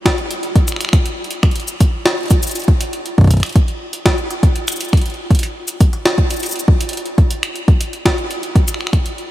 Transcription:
0.06 kick, snare, closed hi-hat
0.18 closed hi-hat
0.31 closed hi-hat
0.43 closed hi-hat
0.56 kick, closed hi-hat
0.68 finger snap, closed hi-hat, cabasa
0.72 finger snap
0.76 finger snap
0.81 finger snap, closed hi-hat
0.85 finger snap
0.89 finger snap
0.93 finger snap, kick, closed hi-hat
1.06 closed hi-hat
1.24 closed hi-hat
1.31 closed hi-hat
1.43 finger snap, kick, closed hi-hat
1.51 closed hi-hat
1.56 closed hi-hat
1.60 closed hi-hat
1.68 closed hi-hat, cabasa
1.80 kick, closed hi-hat
2.06 snare, closed hi-hat
2.18 closed hi-hat
2.21 closed hi-hat
2.23 closed hi-hat
2.26 closed hi-hat
2.28 kick, closed hi-hat
2.31 closed hi-hat, cabasa
2.43 closed hi-hat, cabasa
2.47 closed hi-hat, cabasa
2.51 cabasa
2.56 closed hi-hat, cabasa
2.60 closed hi-hat, cabasa
2.64 cabasa
2.68 kick, closed hi-hat
2.81 closed hi-hat
2.93 closed hi-hat
3.06 closed hi-hat
3.18 kick, closed hi-hat
3.21 kick, closed hi-hat
3.24 kick, closed hi-hat
3.27 kick, closed hi-hat
3.31 kick, closed hi-hat
3.34 kick, closed hi-hat
3.37 kick, closed hi-hat
3.40 finger snap, kick, closed hi-hat
3.43 closed hi-hat
3.46 closed hi-hat
3.49 closed hi-hat
3.53 kick, closed hi-hat
3.56 closed hi-hat
3.68 closed hi-hat
3.93 closed hi-hat
4.06 kick, snare, closed hi-hat
4.18 closed hi-hat
4.31 closed hi-hat
4.43 kick, closed hi-hat
4.56 closed hi-hat
4.68 finger snap, closed hi-hat, cabasa
4.72 cabasa
4.76 cabasa
4.81 closed hi-hat, cabasa
4.85 cabasa
4.89 cabasa
4.93 finger snap, kick, closed hi-hat
4.97 closed hi-hat
5.01 closed hi-hat
5.06 closed hi-hat
5.10 closed hi-hat
5.14 closed hi-hat
5.31 kick, closed hi-hat
5.35 closed hi-hat
5.39 closed hi-hat
5.43 closed hi-hat
5.68 closed hi-hat, cabasa
5.80 kick, closed hi-hat
5.93 closed hi-hat
6.05 snare, closed hi-hat
6.18 kick, closed hi-hat
6.31 closed hi-hat, cabasa
6.34 cabasa
6.37 cabasa
6.40 closed hi-hat, cabasa
6.43 cabasa
6.46 cabasa
6.49 cabasa
6.51 cabasa
6.56 closed hi-hat
6.60 cabasa
6.68 kick
6.81 closed hi-hat
6.89 closed hi-hat
6.93 closed hi-hat
6.97 closed hi-hat
7.06 closed hi-hat
7.18 kick, closed hi-hat
7.31 closed hi-hat
7.43 finger snap, closed hi-hat
7.56 closed hi-hat
7.68 kick, closed hi-hat
7.81 closed hi-hat
7.93 closed hi-hat
8.05 kick, snare, closed hi-hat
8.18 closed hi-hat
8.31 closed hi-hat
8.43 closed hi-hat
8.56 kick, closed hi-hat
8.68 finger snap, closed hi-hat, cabasa
8.74 finger snap
8.81 finger snap
8.87 finger snap
8.93 finger snap, kick, closed hi-hat
9.06 closed hi-hat
9.18 closed hi-hat

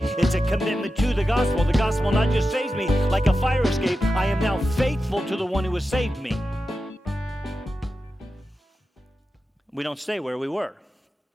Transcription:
Already playing: E4 C#5
0.06 A2, closed hi-hat
0.22 A1 A2, kick, snare, closed hi-hat
0.44 A2, closed hi-hat
0.60 E3 A3 C#4 E4 A4 C#5, closed hi-hat
0.81 A3 C#4
0.98 G1 G2 D4, closed hi-hat
1.20 G2 D3, closed hi-hat
1.36 G3 B3 D4 G4 B4 D5, closed hi-hat
1.57 F#1 F#2 G2 D3, closed hi-hat
1.73 G1 G2 A4, kick, snare, closed hi-hat
1.96 G2 D3
2.12 A1 A2 G3 B3 D4 G4 B4 D5, closed hi-hat
2.33 G2 D3, closed hi-hat
2.50 B4, closed hi-hat
2.72 G2 D3
2.88 G1 G2 G3 B3 D4 G4 B4 D5, closed hi-hat
3.10 B3 D4, closed hi-hat
3.26 F#1 F#2, kick
3.48 G2 D3
3.64 G3 B3 D4 G4 B4 D5, snare
3.85 G2 D3, snare
4.02 A1 A2 E4, closed hi-hat
4.24 A2, closed hi-hat
4.40 E3 A3 C#4 E4 A4 C#5, closed hi-hat
4.61 C#2 A2 C#3 G#4, closed hi-hat
4.77 B1 B2, kick, cross-stick, closed hi-hat
5.01 A2
5.16 E3 A3 C#4 E4 A4 C#5, closed hi-hat
5.38 A2, closed hi-hat
5.54 C#2 C#3 F#4, closed hi-hat
5.77 A2
5.92 C#2 C#3 E3 A3 C#4 E4 A4 C#5, closed hi-hat
6.14 A2, closed hi-hat
6.30 A1 A2 C#4, kick, cross-stick, closed hi-hat
6.52 A2, muted clean electric guitar stroke, closed hi-hat
6.68 E3 A3 C#4 E4 A4 C#5, closed hi-hat
6.90 A3 C#4
7.06 G1 G2 D4, closed hi-hat
7.28 G2 D3, closed hi-hat
7.44 G3 B3 D4 G4 B4 D5, closed hi-hat
7.65 F#1 F#2 G2 D3 F#4, closed hi-hat
7.82 G1 G2, kick, cross-stick, closed hi-hat
8.04 G2 D3
8.20 A1 A2 G3 B3 D4 G4 B4 D5, closed hi-hat
8.42 G2 D3, closed hi-hat
8.58 E4, closed hi-hat
8.80 G2 D3
8.96 G1 G2 G3 B3 D4 G4 B4 D5, cross-stick, closed hi-hat
9.18 B3 D4, closed hi-hat
9.34 F#1 F#2, kick, cross-stick, closed hi-hat
9.56 G2 D3, muted clean electric guitar stroke, closed hi-hat
9.71 G3 B3 D4 G4 B4 D5, closed hi-hat
9.94 G2 D3

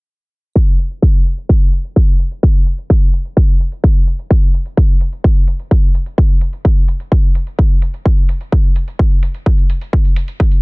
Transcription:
0.55 kick, closed hi-hat
0.79 closed hi-hat
0.91 closed hi-hat
1.02 kick, closed hi-hat
1.26 closed hi-hat
1.38 closed hi-hat
1.49 kick, closed hi-hat
1.73 closed hi-hat
1.84 closed hi-hat
1.96 kick, closed hi-hat
2.20 closed hi-hat
2.31 closed hi-hat
2.43 kick, closed hi-hat
2.66 closed hi-hat
2.78 closed hi-hat
2.90 kick, closed hi-hat
3.13 closed hi-hat
3.25 closed hi-hat
3.37 kick, closed hi-hat
3.49 closed hi-hat
3.60 closed hi-hat
3.72 closed hi-hat
3.84 kick, closed hi-hat
3.96 closed hi-hat
4.07 closed hi-hat
4.19 closed hi-hat
4.30 kick, closed hi-hat
4.42 closed hi-hat
4.54 closed hi-hat
4.66 closed hi-hat
4.77 kick, closed hi-hat
4.89 closed hi-hat
5.01 closed hi-hat
5.13 closed hi-hat
5.24 kick, closed hi-hat
5.48 closed hi-hat
5.59 closed hi-hat
5.71 kick, closed hi-hat
5.83 closed hi-hat
5.94 closed hi-hat
6.06 closed hi-hat
6.18 kick, closed hi-hat
6.30 closed hi-hat
6.41 closed hi-hat
6.53 closed hi-hat
6.65 kick, closed hi-hat
6.77 closed hi-hat
6.88 closed hi-hat
7.00 closed hi-hat
7.12 kick, closed hi-hat
7.23 closed hi-hat
7.35 closed hi-hat
7.47 closed hi-hat
7.59 kick, closed hi-hat
7.70 closed hi-hat
7.82 closed hi-hat
7.94 closed hi-hat
8.05 kick, closed hi-hat
8.17 closed hi-hat
8.29 closed hi-hat
8.41 closed hi-hat
8.52 kick, closed hi-hat
8.64 closed hi-hat
8.76 closed hi-hat
8.88 closed hi-hat
8.99 kick, closed hi-hat
9.11 closed hi-hat
9.23 closed hi-hat
9.34 closed hi-hat
9.46 kick, closed hi-hat
9.58 closed hi-hat
9.70 closed hi-hat
9.81 closed hi-hat
9.93 kick, closed hi-hat
10.05 closed hi-hat
10.16 closed hi-hat
10.28 closed hi-hat
10.40 kick, closed hi-hat
10.52 closed hi-hat

